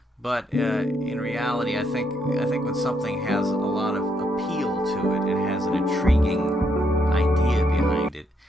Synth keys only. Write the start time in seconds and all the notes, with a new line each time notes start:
0.53 D3 B3 C#4
0.58 A4
2.25 D3 B3 C#4
2.30 B4
3.28 G3 B3 D4
3.34 A4
5.03 G3 B3 D4 A4
5.71 F#3 C#4 D4 A4
6.04 F#3 C#4 D4
6.10 A4
7.77 F#3 C#4 D4
7.82 B4